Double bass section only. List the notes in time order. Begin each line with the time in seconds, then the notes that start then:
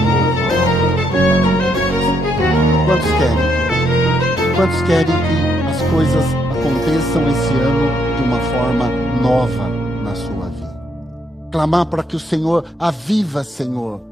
Already playing: F1
0.50 F1
1.13 F#1
1.75 F#1
2.39 D#2
3.03 D#2
3.70 F1
4.37 F1
5.07 F1
5.79 F1
6.54 A#1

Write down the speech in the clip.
novo a obra na, na vida de vocês. Quantos querem, querido? Quantos querem que as coisas aconteçam esse ano de uma forma nova na sua vida? Clamar para que o Senhor aviva, Senhor,